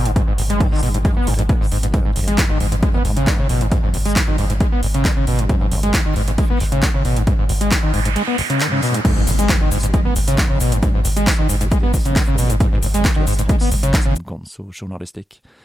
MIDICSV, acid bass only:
0, 0, Header, 1, 2, 480
1, 0, Start_track
1, 0, Key_signature, 5, "minor"
1, 0, Tempo, 444444
1, 173, Time_signature, 4, 2, 24, 8
1, 15319, End_track
2, 0, Start_track
2, 0, Title_t, "Acid bass"
2, 0, Program_c, 0, 38
2, 60, Note_on_c, 0, 44, 77
2, 122, Note_off_c, 0, 44, 0
2, 172, Note_on_c, 0, 44, 109
2, 242, Note_off_c, 0, 44, 0
2, 297, Note_on_c, 0, 44, 77
2, 361, Note_off_c, 0, 44, 0
2, 411, Note_on_c, 0, 32, 102
2, 454, Note_off_c, 0, 32, 0
2, 538, Note_on_c, 0, 56, 75
2, 651, Note_on_c, 0, 51, 99
2, 668, Note_off_c, 0, 56, 0
2, 721, Note_off_c, 0, 51, 0
2, 779, Note_on_c, 0, 51, 100
2, 873, Note_off_c, 0, 51, 0
2, 891, Note_on_c, 0, 47, 77
2, 961, Note_off_c, 0, 47, 0
2, 1019, Note_on_c, 0, 44, 78
2, 1056, Note_off_c, 0, 44, 0
2, 1133, Note_on_c, 0, 56, 83
2, 1202, Note_off_c, 0, 56, 0
2, 1260, Note_on_c, 0, 59, 78
2, 1375, Note_on_c, 0, 42, 80
2, 1391, Note_off_c, 0, 59, 0
2, 1443, Note_off_c, 0, 42, 0
2, 1500, Note_on_c, 0, 44, 98
2, 1537, Note_off_c, 0, 44, 0
2, 1614, Note_on_c, 0, 47, 98
2, 1655, Note_off_c, 0, 47, 0
2, 1740, Note_on_c, 0, 44, 75
2, 1802, Note_off_c, 0, 44, 0
2, 1853, Note_on_c, 0, 44, 78
2, 1923, Note_off_c, 0, 44, 0
2, 1978, Note_on_c, 0, 44, 75
2, 2016, Note_off_c, 0, 44, 0
2, 2091, Note_on_c, 0, 44, 105
2, 2161, Note_off_c, 0, 44, 0
2, 2218, Note_on_c, 0, 44, 81
2, 2281, Note_off_c, 0, 44, 0
2, 2331, Note_on_c, 0, 32, 101
2, 2374, Note_off_c, 0, 32, 0
2, 2457, Note_on_c, 0, 56, 75
2, 2571, Note_on_c, 0, 51, 102
2, 2587, Note_off_c, 0, 56, 0
2, 2641, Note_off_c, 0, 51, 0
2, 2697, Note_on_c, 0, 51, 97
2, 2792, Note_off_c, 0, 51, 0
2, 2812, Note_on_c, 0, 44, 78
2, 2882, Note_off_c, 0, 44, 0
2, 2937, Note_on_c, 0, 44, 76
2, 2975, Note_off_c, 0, 44, 0
2, 3052, Note_on_c, 0, 56, 86
2, 3122, Note_off_c, 0, 56, 0
2, 3177, Note_on_c, 0, 59, 78
2, 3272, Note_off_c, 0, 59, 0
2, 3291, Note_on_c, 0, 32, 105
2, 3333, Note_off_c, 0, 32, 0
2, 3419, Note_on_c, 0, 49, 102
2, 3532, Note_on_c, 0, 51, 101
2, 3548, Note_off_c, 0, 49, 0
2, 3602, Note_off_c, 0, 51, 0
2, 3659, Note_on_c, 0, 49, 100
2, 3753, Note_off_c, 0, 49, 0
2, 3773, Note_on_c, 0, 47, 77
2, 3898, Note_on_c, 0, 44, 78
2, 3914, Note_off_c, 0, 47, 0
2, 3961, Note_off_c, 0, 44, 0
2, 4012, Note_on_c, 0, 44, 105
2, 4082, Note_off_c, 0, 44, 0
2, 4139, Note_on_c, 0, 44, 77
2, 4202, Note_off_c, 0, 44, 0
2, 4253, Note_on_c, 0, 32, 106
2, 4294, Note_off_c, 0, 32, 0
2, 4380, Note_on_c, 0, 56, 74
2, 4493, Note_on_c, 0, 51, 102
2, 4509, Note_off_c, 0, 56, 0
2, 4562, Note_off_c, 0, 51, 0
2, 4619, Note_on_c, 0, 51, 97
2, 4713, Note_off_c, 0, 51, 0
2, 4733, Note_on_c, 0, 44, 79
2, 4802, Note_off_c, 0, 44, 0
2, 4860, Note_on_c, 0, 44, 78
2, 4897, Note_off_c, 0, 44, 0
2, 4974, Note_on_c, 0, 56, 83
2, 5043, Note_off_c, 0, 56, 0
2, 5100, Note_on_c, 0, 59, 78
2, 5193, Note_off_c, 0, 59, 0
2, 5214, Note_on_c, 0, 32, 102
2, 5255, Note_off_c, 0, 32, 0
2, 5340, Note_on_c, 0, 49, 102
2, 5454, Note_on_c, 0, 51, 100
2, 5471, Note_off_c, 0, 49, 0
2, 5523, Note_off_c, 0, 51, 0
2, 5580, Note_on_c, 0, 49, 99
2, 5673, Note_off_c, 0, 49, 0
2, 5695, Note_on_c, 0, 47, 78
2, 5822, Note_on_c, 0, 44, 79
2, 5838, Note_off_c, 0, 47, 0
2, 5883, Note_off_c, 0, 44, 0
2, 5935, Note_on_c, 0, 44, 106
2, 6003, Note_off_c, 0, 44, 0
2, 6061, Note_on_c, 0, 44, 78
2, 6123, Note_off_c, 0, 44, 0
2, 6174, Note_on_c, 0, 32, 103
2, 6215, Note_off_c, 0, 32, 0
2, 6300, Note_on_c, 0, 56, 77
2, 6414, Note_on_c, 0, 51, 103
2, 6430, Note_off_c, 0, 56, 0
2, 6483, Note_off_c, 0, 51, 0
2, 6541, Note_on_c, 0, 51, 100
2, 6634, Note_off_c, 0, 51, 0
2, 6653, Note_on_c, 0, 44, 79
2, 6722, Note_off_c, 0, 44, 0
2, 6779, Note_on_c, 0, 44, 75
2, 6817, Note_off_c, 0, 44, 0
2, 6895, Note_on_c, 0, 56, 85
2, 6963, Note_off_c, 0, 56, 0
2, 7020, Note_on_c, 0, 59, 74
2, 7113, Note_off_c, 0, 59, 0
2, 7133, Note_on_c, 0, 32, 109
2, 7175, Note_off_c, 0, 32, 0
2, 7259, Note_on_c, 0, 49, 101
2, 7373, Note_on_c, 0, 51, 100
2, 7389, Note_off_c, 0, 49, 0
2, 7442, Note_off_c, 0, 51, 0
2, 7499, Note_on_c, 0, 49, 97
2, 7593, Note_off_c, 0, 49, 0
2, 7612, Note_on_c, 0, 47, 76
2, 7739, Note_on_c, 0, 44, 77
2, 7755, Note_off_c, 0, 47, 0
2, 7801, Note_off_c, 0, 44, 0
2, 7852, Note_on_c, 0, 44, 109
2, 7922, Note_off_c, 0, 44, 0
2, 7979, Note_on_c, 0, 44, 78
2, 8041, Note_off_c, 0, 44, 0
2, 8092, Note_on_c, 0, 32, 104
2, 8134, Note_off_c, 0, 32, 0
2, 8217, Note_on_c, 0, 56, 78
2, 8331, Note_on_c, 0, 51, 100
2, 8347, Note_off_c, 0, 56, 0
2, 8401, Note_off_c, 0, 51, 0
2, 8457, Note_on_c, 0, 51, 97
2, 8552, Note_off_c, 0, 51, 0
2, 8571, Note_on_c, 0, 44, 82
2, 8641, Note_off_c, 0, 44, 0
2, 8697, Note_on_c, 0, 44, 80
2, 8735, Note_off_c, 0, 44, 0
2, 8811, Note_on_c, 0, 56, 86
2, 8881, Note_off_c, 0, 56, 0
2, 8937, Note_on_c, 0, 59, 78
2, 9032, Note_off_c, 0, 59, 0
2, 9051, Note_on_c, 0, 32, 110
2, 9093, Note_off_c, 0, 32, 0
2, 9177, Note_on_c, 0, 49, 97
2, 9290, Note_on_c, 0, 51, 96
2, 9306, Note_off_c, 0, 49, 0
2, 9361, Note_off_c, 0, 51, 0
2, 9416, Note_on_c, 0, 49, 98
2, 9511, Note_off_c, 0, 49, 0
2, 9531, Note_on_c, 0, 47, 77
2, 9657, Note_on_c, 0, 44, 79
2, 9673, Note_off_c, 0, 47, 0
2, 9721, Note_off_c, 0, 44, 0
2, 9771, Note_on_c, 0, 44, 103
2, 9841, Note_off_c, 0, 44, 0
2, 9898, Note_on_c, 0, 44, 81
2, 9961, Note_off_c, 0, 44, 0
2, 10012, Note_on_c, 0, 32, 101
2, 10054, Note_off_c, 0, 32, 0
2, 10138, Note_on_c, 0, 56, 80
2, 10252, Note_on_c, 0, 51, 104
2, 10268, Note_off_c, 0, 56, 0
2, 10322, Note_off_c, 0, 51, 0
2, 10378, Note_on_c, 0, 51, 102
2, 10472, Note_off_c, 0, 51, 0
2, 10492, Note_on_c, 0, 44, 77
2, 10562, Note_off_c, 0, 44, 0
2, 10617, Note_on_c, 0, 44, 80
2, 10656, Note_off_c, 0, 44, 0
2, 10730, Note_on_c, 0, 56, 84
2, 10801, Note_off_c, 0, 56, 0
2, 10857, Note_on_c, 0, 59, 77
2, 10952, Note_off_c, 0, 59, 0
2, 10971, Note_on_c, 0, 32, 106
2, 11014, Note_off_c, 0, 32, 0
2, 11097, Note_on_c, 0, 49, 99
2, 11211, Note_on_c, 0, 51, 104
2, 11228, Note_off_c, 0, 49, 0
2, 11281, Note_off_c, 0, 51, 0
2, 11339, Note_on_c, 0, 49, 101
2, 11433, Note_off_c, 0, 49, 0
2, 11452, Note_on_c, 0, 47, 75
2, 11578, Note_on_c, 0, 44, 77
2, 11594, Note_off_c, 0, 47, 0
2, 11641, Note_off_c, 0, 44, 0
2, 11691, Note_on_c, 0, 44, 107
2, 11761, Note_off_c, 0, 44, 0
2, 11819, Note_on_c, 0, 44, 82
2, 11882, Note_off_c, 0, 44, 0
2, 11931, Note_on_c, 0, 32, 102
2, 11974, Note_off_c, 0, 32, 0
2, 12057, Note_on_c, 0, 56, 75
2, 12171, Note_on_c, 0, 51, 107
2, 12187, Note_off_c, 0, 56, 0
2, 12241, Note_off_c, 0, 51, 0
2, 12298, Note_on_c, 0, 51, 101
2, 12392, Note_off_c, 0, 51, 0
2, 12411, Note_on_c, 0, 44, 77
2, 12481, Note_off_c, 0, 44, 0
2, 12538, Note_on_c, 0, 44, 78
2, 12576, Note_off_c, 0, 44, 0
2, 12652, Note_on_c, 0, 56, 83
2, 12722, Note_off_c, 0, 56, 0
2, 12778, Note_on_c, 0, 59, 77
2, 12872, Note_off_c, 0, 59, 0
2, 12891, Note_on_c, 0, 32, 104
2, 12933, Note_off_c, 0, 32, 0
2, 13018, Note_on_c, 0, 49, 97
2, 13131, Note_on_c, 0, 51, 104
2, 13147, Note_off_c, 0, 49, 0
2, 13201, Note_off_c, 0, 51, 0
2, 13257, Note_on_c, 0, 49, 102
2, 13352, Note_off_c, 0, 49, 0
2, 13372, Note_on_c, 0, 47, 81
2, 13497, Note_on_c, 0, 44, 79
2, 13513, Note_off_c, 0, 47, 0
2, 13560, Note_off_c, 0, 44, 0
2, 13611, Note_on_c, 0, 44, 107
2, 13681, Note_off_c, 0, 44, 0
2, 13738, Note_on_c, 0, 44, 79
2, 13801, Note_off_c, 0, 44, 0
2, 13852, Note_on_c, 0, 32, 105
2, 13894, Note_off_c, 0, 32, 0
2, 13977, Note_on_c, 0, 56, 79
2, 14090, Note_on_c, 0, 51, 104
2, 14106, Note_off_c, 0, 56, 0
2, 14161, Note_off_c, 0, 51, 0
2, 14217, Note_on_c, 0, 51, 103
2, 14312, Note_off_c, 0, 51, 0
2, 14332, Note_on_c, 0, 44, 81
2, 14402, Note_off_c, 0, 44, 0
2, 14458, Note_on_c, 0, 44, 81
2, 14496, Note_off_c, 0, 44, 0
2, 14571, Note_on_c, 0, 56, 83
2, 14641, Note_off_c, 0, 56, 0
2, 14698, Note_on_c, 0, 59, 79
2, 14792, Note_off_c, 0, 59, 0
2, 14811, Note_on_c, 0, 32, 110
2, 14853, Note_off_c, 0, 32, 0
2, 14938, Note_on_c, 0, 49, 100
2, 15053, Note_on_c, 0, 51, 100
2, 15069, Note_off_c, 0, 49, 0
2, 15122, Note_off_c, 0, 51, 0
2, 15179, Note_on_c, 0, 49, 99
2, 15273, Note_off_c, 0, 49, 0
2, 15319, End_track
0, 0, End_of_file